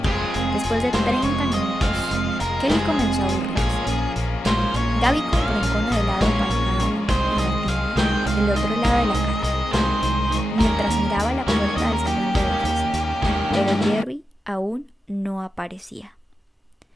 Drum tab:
CC |x-----------|------------|------------|------------|
HH |--x-x-x-x-x-|x-x-x-x-x-x-|x-x-x-x-x-x-|x-x-x-x-x-x-|
SD |------o-----|------o-----|------o-----|------o-----|
BD |o-----------|o-----------|o-----------|o-----o-----|

CC |------------|------------|------------|------------|
HH |x-x-x-x-x-x-|x-x-x-x-x-x-|x-x-x-x-x-x-|x-x-x-------|
SD |------o-----|------o-----|------o-----|------o-ooo-|
BD |o-----------|o-----------|o-----------|o-----o-----|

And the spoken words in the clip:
Después de treinta minutos, Kelly comenzó a aburrirse. Gaby compró un cono de helado para cada una en la tienda del otro lado de la calle, mientras miraba la puerta del salón de belleza, pero Jerry aún no aparecía.